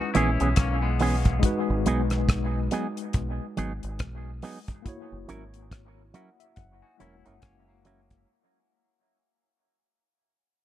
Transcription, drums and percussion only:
0.15 closed hi-hat
0.40 closed hi-hat
0.56 kick, cross-stick, closed hi-hat
0.99 open hi-hat
1.25 kick, closed hi-hat
1.43 kick, closed hi-hat
1.86 closed hi-hat
2.10 cross-stick, closed hi-hat
2.29 kick, cross-stick, closed hi-hat
2.71 closed hi-hat
2.97 closed hi-hat
3.13 kick, closed hi-hat
3.57 closed hi-hat
3.83 closed hi-hat
3.99 kick, cross-stick, closed hi-hat
4.42 open hi-hat
4.68 kick, closed hi-hat
4.86 kick, closed hi-hat
5.29 closed hi-hat
5.54 closed hi-hat
5.71 kick, cross-stick, closed hi-hat
6.14 closed hi-hat
6.40 closed hi-hat
6.56 kick, closed hi-hat
7.00 closed hi-hat
7.26 closed hi-hat
7.42 kick, cross-stick, closed hi-hat
7.85 closed hi-hat
8.10 kick, closed hi-hat

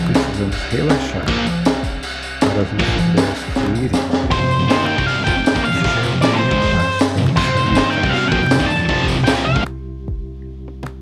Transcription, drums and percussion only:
0.14 snare, tambourine, crash
0.25 snare
0.34 tambourine, crash
0.52 tambourine, crash
0.70 tambourine, crash
0.89 snare, tambourine, crash
1.09 crash
1.28 kick, crash
1.46 tambourine, crash
1.65 snare, tambourine, crash
1.84 tambourine, crash
2.03 tambourine, crash
2.22 tambourine, crash
2.41 snare, tambourine, crash
2.60 crash
2.79 kick, tambourine, crash
2.98 tambourine, crash
3.17 snare, tambourine, crash
3.28 snare
3.36 tambourine, crash
3.55 snare, tambourine
3.75 tambourine
3.93 snare, tambourine
4.13 snare, tambourine
4.31 kick, open hi-hat, tambourine
4.51 tambourine
4.70 snare, open hi-hat, tambourine
4.98 kick, tambourine
5.08 open hi-hat
5.27 kick, tambourine
5.37 tambourine
5.46 snare, open hi-hat, tambourine
5.56 kick, tambourine
5.65 tambourine
5.74 tambourine
5.84 kick, open hi-hat, tambourine
6.03 tambourine
6.22 snare, open hi-hat, tambourine
6.51 kick, tambourine
6.62 open hi-hat
6.79 snare, tambourine
6.89 tambourine
6.99 snare, open hi-hat, tambourine
7.08 tambourine
7.17 tambourine
7.27 tambourine
7.37 kick, tambourine, crash
7.57 tambourine
7.75 snare, open hi-hat, tambourine
8.03 kick, tambourine
8.13 open hi-hat
8.32 kick
8.43 tambourine
8.50 snare, open hi-hat, tambourine
8.60 kick, tambourine
8.70 tambourine
8.80 tambourine
8.89 kick, open hi-hat
9.08 tambourine
9.27 snare, open hi-hat, tambourine
9.56 kick, tambourine

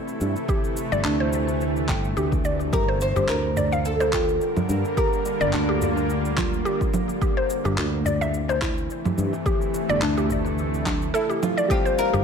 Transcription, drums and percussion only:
0.08 cabasa
0.21 cabasa
0.36 cabasa
0.49 kick, cabasa
0.64 cabasa
0.77 cabasa
0.92 cabasa
1.05 clap, cabasa
1.33 cabasa
1.48 cabasa
1.61 cabasa
1.76 cabasa
1.89 kick, clap, cabasa
2.04 cabasa
2.17 cabasa
2.32 kick, cabasa
2.45 cabasa
2.60 cabasa
2.73 kick, cabasa
3.01 darbuka ka, cabasa
3.16 darbuka tek, darbuka dum, cabasa
3.29 clap, cabasa
3.56 darbuka dum, cabasa
3.72 darbuka ka, cabasa
3.85 cabasa
4.00 darbuka tek, cabasa
4.13 kick, clap, darbuka tek, cabasa
4.29 cabasa
4.41 cabasa
4.56 low conga, darbuka dum, cabasa
4.69 cabasa
4.85 darbuka ka, cabasa
4.97 kick, cabasa
5.13 darbuka ka, cabasa
5.25 darbuka ka, cabasa
5.41 darbuka tek, darbuka dum, cabasa
5.53 clap, cabasa
5.82 darbuka dum, cabasa
5.97 darbuka ka, cabasa
6.10 cabasa
6.25 cabasa
6.37 kick, clap, low conga, cabasa
6.53 cabasa
6.66 cabasa
6.81 kick, cabasa
6.94 low conga, cabasa
7.09 cabasa
7.21 kick, cabasa
7.50 darbuka ka, cabasa
7.65 darbuka tek, darbuka dum, cabasa
7.78 clap, cabasa
8.05 darbuka dum, cabasa
8.22 darbuka ka, cabasa
8.34 cabasa
8.49 darbuka tek, cabasa
8.62 kick, clap, darbuka tek, cabasa
8.78 cabasa
8.90 cabasa
9.05 low conga, darbuka dum, cabasa
9.18 cabasa
9.33 darbuka ka, cabasa
9.46 kick, cabasa
9.61 darbuka ka, cabasa
9.74 darbuka ka, cabasa
9.89 darbuka tek, darbuka dum, cabasa
10.02 clap, cabasa
10.18 cabasa
10.30 kick, darbuka dum, cabasa
10.46 darbuka ka, cabasa
10.58 cabasa
10.74 cabasa
10.86 kick, clap, darbuka tek, low conga, cabasa
11.02 cabasa
11.15 cabasa
11.30 darbuka tek, cabasa
11.43 low conga, cabasa
11.58 cabasa
11.70 kick, cabasa
11.86 darbuka ka, cabasa
11.98 darbuka ka, cabasa
12.14 darbuka tek, darbuka dum, cabasa

